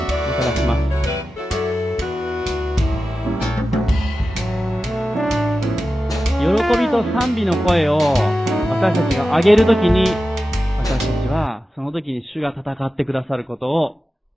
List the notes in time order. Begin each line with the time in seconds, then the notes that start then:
Already playing: F#4 D5 E5 C#6
0.08 D2 A3 E4 F#4 D5, kick, ride
0.40 snare
0.55 C#2 F#3 A3 C#4 E4, kick, hi-hat pedal, ride
0.90 A3 E4 F#4 C#5
1.03 E2 G3 C#4 E4 B4, kick, ride
1.34 F#3 C#4 E4 A4, muted upright bass stroke
1.50 F#2 F#3 C#4 E4 F#4 A4 C#5 D5 E5, kick, hi-hat pedal, ride
1.98 E2 E3 B3 D4 F#4, kick, ride
2.46 D2, kick, hi-hat pedal, ride
2.77 G3 A#3 C#4 E4, kick, ride
2.92 A1
3.24 G3 A#3 C#4 E4
3.40 A#1 A4 A#4 C#5 G5, hi-hat pedal, high tom
3.57 high tom
3.71 D2 F#3 A3 C#4 F#4, high tom
3.88 D2 D4 F#4 C#5 E5, kick, crash
4.20 kick
4.35 A1 F#3, kick, hi-hat pedal, ride
4.83 B1, kick, ride
4.87 A3
5.14 F#3 A3 C#4 D4 E4
5.30 A1, kick, hi-hat pedal, ride
5.61 F3 A3 B3 C#4 E4, ride
5.78 C#2 A3 C#4 A4 B4 F5, kick, ride
6.09 snare
6.25 D2, kick, hi-hat pedal, ride
6.29 C#4
6.57 F4, ride
6.73 E2, kick, ride
7.03 F3 A3 B3 C#4 E4
7.20 F2, kick, hi-hat pedal, ride
7.51 F#3 A3 C#4 E4 F#4, ride
7.68 F#2 E4 A4 C#5 F#5, kick, ride
7.99 snare, ride
8.15 G#2 F#4, kick, hi-hat pedal, ride
8.46 F#3 A3 C#4 E4 F#4, ride
8.50 D#4
8.63 A2 E4, kick
8.93 F#3 A3 C#4 D4 E4 F#4, ride
9.10 F#2 B3, kick, hi-hat pedal, ride
9.42 A3, ride
9.57 F2 A3 C4 D4 D#4 G4 D5 G5, kick, ride
9.89 kick
10.05 D2, kick, hi-hat pedal, ride
10.37 ride
10.52 G1, kick, ride
10.84 snare
11.00 A1 A3 C4 D4 D#4 G4, kick, hi-hat pedal, ride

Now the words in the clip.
もたらします。喜びと賛美の声を私たちが上げるときに私たちはその時に主が戦ってくださることを、